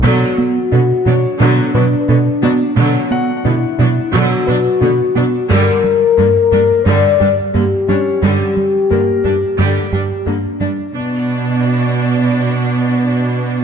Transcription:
X:1
M:4/4
L:1/8
Q:1/4=88
K:Bm
V:1 name="Grand piano"
z3 c4- c- | c [Ff]6 z | z3 _B4 [Cc]- | [Cc]2 [_B,_B]6 |
z8 |]
V:2 name="French horn section"
F4 D4 | D2 E2 F4 | _B4 d2 G2 | G4 G2 D2 |
B,8 |]
V:3 name="Synth arpeggio sound"
B, z D D B, B D F | B, z D D B, B D F | G, z _B, B, G, G B, D | G, z _B, B, G, G B, D |
z8 |]
V:4 name="Viola section" clef=bass
[D,F,] z [D,B,] [F,D] [D,F,] [F,D] [D,B,] [F,D] | [D,F,] z [D,B,] [F,D] [D,F,] [F,D] [D,B,] [F,D] | [D,G,] z [D,_B,] [G,D] [D,G,] [G,D] [D,B,] [G,D] | [D,G,] z [D,_B,] [G,D] [D,G,] [G,D] [D,B,] [G,D] |
D8 |]
V:5 name="Analog synth bass" clef=bass
B,, B, B,, B,, B,, B,, B,, B, | B,, B, B,, B,, B,, B,, B,, B, | G,, G, G,, G,, G,, G,, G,, G, | G,, G, G,, G,, G,, G,, G,, G, |
z8 |]
V:6 name="Cello section" clef=bass
B,, z B,, B,, B,, B,, B,, B,, | B,, z B,, B,, B,, B,, B,, B,, | G,, z G,, G,, G,, G,, G,, G,, | G,, z G,, G,, G,, G,, G,, G,, |
B,,8 |]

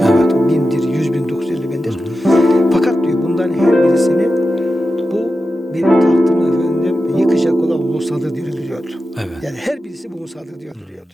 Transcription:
X:1
M:4/4
L:1/16
Q:"Swing 16ths" 1/4=67
K:F
V:1 name="Synth keys"
[G,CEFA]6 z4 [G,CEFA]4- [G,CEFA] z | [G,CEFBc]6 z4 [G,CEFA]4- [G,CEFA] z | [G,CEFA]16 |]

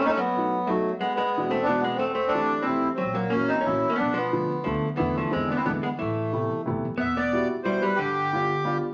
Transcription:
X:1
M:3/4
L:1/16
Q:"Swing" 1/4=181
K:Am
V:1 name="Accordion"
z/2 ^D/2 ^C B,6 A,3 z | B,2 B,4 C2 D2 B,2 | C2 C2 D4 E3 z | C2 ^A,2 ^C2 ^D2 E3 C |
D2 B,6 A,3 z | B,2 A,2 C2 D E D2 B,2 | A,8 z4 | [K:Em] e2 d4 z2 c2 B2 |
G8- G2 z2 |]
V:2 name="Hollow-body jazz guitar"
z/2 B,/2 A, ^F,6 F,3 z | ^G,2 G,4 A,2 B,2 G,2 | A,2 A,2 A,4 C3 z | ^F,2 F,2 ^A,2 C2 ^C3 A, |
B,2 F,6 F,3 z | E,2 F,2 ^G,2 B, C B,2 G,2 | E,8 z4 | [K:Em] B,2 B,4 z2 G,2 G,2 |
D,8- D,2 z2 |]
V:3 name="Upright piano"
z4 [^F,A,B,^D]2 z2 [F,A,B,D]2 z2 | z4 [B,,E,^G,B,D]2 z2 [B,,E,G,B,D]2 z2 | z4 [E,G,A,C]2 z2 [E,G,A,C]2 z2 | z4 [E,^F,^A,^C]2 z2 [E,F,A,C]2 z2 |
z4 [D,F,A,B,]2 z2 [D,F,A,B,]2 z2 | [D,E,A,B,]4 [D,E,^G,B,]2 z2 [D,E,G,B,]2 z2 | z4 [C,E,A,B,]2 z2 [C,E,A,B,]2 z2 | [K:Em] z4 [G,B,EF]2 z2 [G,B,EF]2 z2 |
z4 [G,B,D=F]2 z2 [G,B,DF]2 z2 |]
V:4 name="Upright bass" clef=bass
z12 | z12 | z12 | ^A,,,8 A,,,2 z2 |
B,,,8 D,,2 z2 | E,,4 E,,4 E,,2 z2 | A,,,8 G,,,2 E,,,2 | [K:Em] E,,,8 z4 |
G,,,8 z4 |]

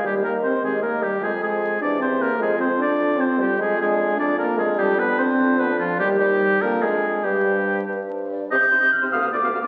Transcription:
X:1
M:6/8
L:1/16
Q:3/8=100
K:Fdor
V:1 name="Flute"
z2 e6 e4 | c2 c4 c2 c4 | c2 c6 c4 | [K:Cm] z2 d6 d4 |
d2 d6 d4 | z2 c4 d2 d4 | z2 c4 =B2 c2 d2 | g'4 f'2 e'2 d'4 |]
V:2 name="Oboe"
G2 B2 c2 A2 B2 G2 | A2 A4 d2 c2 B2 | A2 c2 d4 c2 G2 | [K:Cm] A2 A4 d2 B2 A2 |
G2 =B2 c4 B2 F2 | G2 G4 B2 A4 | G6 z6 | e e c e z c f f d f f z |]
V:3 name="Clarinet"
z2 G6 G4 | F2 F4 G2 G4 | F2 F6 F4 | [K:Cm] z2 D6 D4 |
D2 D6 D4 | z2 E4 D2 D4 | z2 D4 D2 D4 | G G E G z E G G F G G F |]
V:4 name="French horn"
G,2 B,2 C2 A,2 B,2 G,2 | A,2 A,4 D2 C2 B,2 | A,2 C2 D4 C2 G,2 | [K:Cm] A,2 A,4 D2 B,2 A,2 |
G,2 =B,2 C4 B,2 F,2 | G,2 G,4 B,2 A,4 | G,6 z6 | C C C C z C =B, B, B, B, B, B, |]
V:5 name="Bassoon" clef=bass
E,,4- E,, z E,,4- E,, z | F,,4- F,, z =E,,4- E,, z | F,,4- F,, z F,,4- F,, z | [K:Cm] F,,4- F,, z F,,4- F,, z |
F,,4- F,, z F,,4- F,, z | E,,4- E,, z F,,4- F,, z | G,,4- G,, z G,,4- G,, z | C, C, C, C, z C, D,, D,, D,, D,, D,, D,, |]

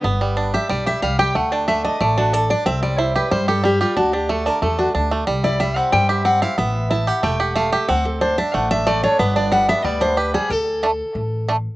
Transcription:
X:1
M:4/4
L:1/8
Q:1/4=184
K:G
V:1 name="Steel-string acoustic guitar"
z3 e d e =f g | f g e _e d F A d | e d c B c A G =F | F G A _B A F z2 |
z d e f g e f =f | e2 a f g f =f e | f A c e f e d ^c | B d f e d c B _A |
A6 z2 |]
V:2 name="Five-string banjo"
B, G, D G G, G G, G | A, D A, D A, D D D | C G, E G G, G G, G | D D A, D A, D D A, |
G, E G, C G, G C E | B,2 E G A, G A, G | C2 D D A, D A, D | B, D G, B, G, D G G, |
z2 [A,D] z3 [A,D] z |]
V:3 name="Upright bass" clef=bass
G,,,4 B,,,2 C,,2 | D,,4 A,,,4 | C,,4 G,,4 | D,,4 E,,2 D,,2 |
C,,4 G,,4 | A,,,4 E,,,4 | D,,4 A,,,4 | G,,,4 D,,4 |
D,,4 A,,,4 |]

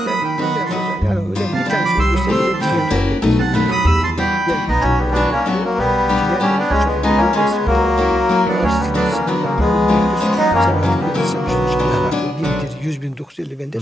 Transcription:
X:1
M:3/4
L:1/16
Q:"Swing" 1/4=189
K:Em
V:1 name="Bandoneon"
[b^d']2 [gb]2 [fb]3 [ac'] [bd']3 z | z6 [=fa]2 [gb]2 [bd']2 | [c'e']2 [b^d']2 [c'e']3 [ac'] [gb]2 [gb]2 | z6 [fa]2 [fb]2 [b^d']2 |
[be']2 [ac']2 [gb]6 [B,^D]2 | [K:Bm] [F,C]2 [G,B,]2 [B,D]2 [^A,C]2 [F,B,]2 [F,A,]2 | [G,B,]8 [G,C]2 [B,D]2 | [^G,C]2 [G,B,]2 [B,^D]2 [^A,C]2 [G,C]2 [G,B,]2 |
[F,^A,]8- [F,A,]2 [B,D]2 | [F,C]2 [G,B,]2 [B,D]2 [^A,C]2 [F,B,]2 [F,A,]2 | [^G,B,]8- [G,B,]2 [B,^D]2 | [^A,C]2 [G,B,]2 [F,A,]2 [G,B,]2 [F,A,]2 [F,A,]2 |
[F,B,]8 z4 | D2 z8 z2 |]
V:2 name="Steel-string acoustic guitar"
z4 [F,B,^DF]2 z2 [F,B,DF]2 z2 | z4 [G,B,D=F]2 z2 [G,B,DF]2 z2 | z4 [A,CEG]2 z2 [A,CEG]2 z2 | [^A,^CEF]4 [=A,B,^DF]2 z2 [A,B,DF]2 z2 |
z4 [G,B,EF]2 z2 [G,B,EF]2 z2 | [K:Bm] z4 [F,B,CDF]2 z2 [F,B,CDF]2 z2 | z4 [G,B,DFG]2 z2 [G,B,DFG]2 z2 | z4 [^G,B,C^E^G]2 z2 [G,B,CEG]2 z2 |
z4 [F,^A,CEF]2 z2 [F,A,CEF]2 z2 | z4 [D,F,B,DF]2 z2 [D,F,B,DF]2 z2 | z4 [^E,^G,B,C^E]2 z2 [E,G,B,CE]2 z2 | z4 [E,F,^A,CE]2 z2 [E,F,A,CE]2 z2 |
z4 [D,F,B,CD]2 z2 [D,F,B,CD]2 z2 | [D,F,B,C]2 z8 z2 |]
V:3 name="Hollow-body jazz guitar" clef=bass
F,2 ^D,2 D,3 E, F,3 z | z6 C,2 D,2 =F,2 | G,2 F,2 G,3 E, E,2 ^D,2 | z6 C,2 ^D,2 F,2 |
G,2 E,2 E,6 z2 | [K:Bm] z12 | z12 | z12 |
z8 z2 F,2 | F,2 D,2 F,2 E,2 D,2 C,2 | ^E,8- E,2 F,2 | E,2 D,2 C,2 D,2 C,2 C,2 |
D,8 z4 | F,2 z8 z2 |]
V:4 name="Upright bass" clef=bass
z12 | G,,8 z4 | C,,8 z4 | F,,,4 B,,,8 |
E,,8 ^D,,2 B,,,2 | [K:Bm] B,,,8 z4 | B,,,8 z4 | C,,8 z4 |
C,,8 z4 | D,,8 z4 | C,,8 z4 | F,,8 z4 |
B,,,8 z4 | B,,,2 z8 z2 |]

